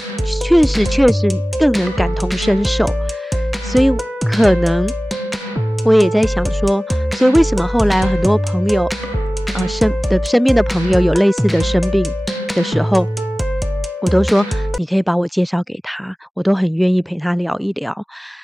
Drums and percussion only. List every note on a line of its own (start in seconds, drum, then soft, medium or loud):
0.18 closed hi-hat medium
0.41 closed hi-hat medium
0.63 closed hi-hat medium
0.75 snare medium
0.75 clap medium
0.86 closed hi-hat medium
1.08 closed hi-hat medium
1.30 closed hi-hat medium
1.53 closed hi-hat medium
1.75 snare loud
1.75 clap loud
1.75 closed hi-hat medium
1.87 cross-stick loud
2.20 closed hi-hat medium
2.32 snare loud
2.32 clap medium
2.42 closed hi-hat medium
2.65 closed hi-hat medium
2.87 closed hi-hat medium
3.09 closed hi-hat medium
3.32 closed hi-hat medium
3.54 snare loud
3.54 clap loud
3.54 closed hi-hat medium
3.77 closed hi-hat medium
3.99 closed hi-hat medium
4.21 closed hi-hat medium
4.33 snare medium
4.33 clap medium
4.44 closed hi-hat medium
4.66 closed hi-hat medium
4.88 closed hi-hat medium
5.11 snare medium
5.11 closed hi-hat medium
5.33 snare loud
5.33 clap loud
5.33 closed hi-hat medium
5.78 closed hi-hat medium
6.00 closed hi-hat medium
6.23 closed hi-hat medium
6.45 closed hi-hat medium
6.67 closed hi-hat medium
6.90 closed hi-hat medium
7.12 snare loud
7.12 clap loud
7.12 closed hi-hat medium
7.35 closed hi-hat medium
7.58 closed hi-hat medium
7.80 closed hi-hat medium
7.92 snare medium
7.92 clap medium
8.02 closed hi-hat medium
8.25 closed hi-hat medium
8.47 closed hi-hat medium
8.69 closed hi-hat medium
8.91 snare loud
8.91 clap loud
8.91 closed hi-hat medium
9.03 cross-stick medium
9.37 closed hi-hat medium
9.48 snare loud
9.48 clap medium
9.59 closed hi-hat medium
9.81 closed hi-hat medium
10.04 closed hi-hat medium
10.26 closed hi-hat medium
10.48 closed hi-hat medium
10.71 snare loud
10.71 clap loud
10.71 closed hi-hat medium
10.93 closed hi-hat medium
11.16 closed hi-hat medium
11.38 closed hi-hat medium
11.50 snare medium
11.50 clap medium
11.60 closed hi-hat medium
11.83 closed hi-hat medium
12.05 closed hi-hat medium
12.27 snare medium
12.27 closed hi-hat medium
12.50 snare loud
12.50 clap loud
12.50 closed hi-hat medium
12.95 closed hi-hat medium
13.17 closed hi-hat medium
13.39 closed hi-hat medium
13.62 closed hi-hat medium
13.84 closed hi-hat medium
14.07 closed hi-hat medium
14.29 snare loud
14.29 clap loud
14.29 closed hi-hat medium
14.51 closed hi-hat medium
14.74 closed hi-hat medium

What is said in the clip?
确实确实更能感同身受，所以。可能我也在想说，所以为什么后来很多朋友，呃，身的身边的朋友有类似的生病的时候，我都说你可以把我介绍给他，我都很愿意陪他聊一聊。